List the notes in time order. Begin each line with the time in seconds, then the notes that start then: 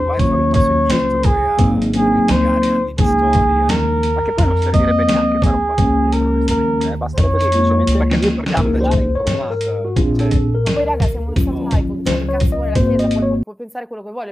Already playing: E2 C5
0.18 D#2 F#3 A#3 C#4 F4 C#5, kick, closed hi-hat
0.54 C#5, kick, closed hi-hat
0.89 C#2 C5, snare, closed hi-hat
1.23 G#4, kick, closed hi-hat
1.47 muted upright bass stroke
1.58 G#1 F#3 A#3 C4 D#4, kick, closed hi-hat
1.82 closed hi-hat
1.93 F#3 A#3 C4 D4 G#4, closed hi-hat
2.02 D#4
2.17 muted upright bass stroke
2.28 D2 C5, snare, closed hi-hat
2.63 closed hi-hat
2.98 C#2 F3 G#3 A#3 D#4 G#4, kick, closed hi-hat
3.33 kick, closed hi-hat
3.68 D#2 A#4, snare, closed hi-hat
4.03 closed hi-hat
4.26 muted upright bass stroke
4.38 F2 A#4, kick, closed hi-hat
4.62 closed hi-hat
4.73 F3 G#3 A#3 C4 D#5, kick, closed hi-hat
5.08 D2, snare, closed hi-hat
5.42 G#4, kick, closed hi-hat
5.78 C#2 F3 G#3 A#3 C#4, kick, closed hi-hat
6.12 A#4, closed hi-hat
6.48 D#2 A#4, closed hi-hat
6.81 closed hi-hat
7.14 F2 C5, closed hi-hat
7.18 C#5, kick
7.41 closed hi-hat
7.52 F3 G#3 A#3 F4, closed hi-hat
7.87 D2, closed hi-hat
8.11 snare
8.23 snare, closed hi-hat
8.46 snare
8.57 C#2 F3 A#3 D#4 A#4, kick, closed hi-hat
8.81 C5
8.91 kick, closed hi-hat
9.15 C#5, muted upright bass stroke
9.26 G#2, snare, closed hi-hat
9.50 A#4
9.61 closed hi-hat
9.85 F#4
9.96 A#1 C4 D4 F4 G#4, kick, closed hi-hat
10.19 A4, closed hi-hat
10.31 kick, closed hi-hat
10.55 A#4
10.66 D2, snare, closed hi-hat
11.00 kick, closed hi-hat
11.36 D#2 F#3 C#4 F4, kick, closed hi-hat
11.71 kick, closed hi-hat
11.94 muted upright bass stroke
12.06 C#2 C5, snare, closed hi-hat
12.29 C#5
12.40 kick, closed hi-hat
12.52 D#5
12.75 G#1 A#3 C4 F#4 C5, kick, closed hi-hat
12.99 D#5, closed hi-hat
13.11 closed hi-hat
13.22 C#5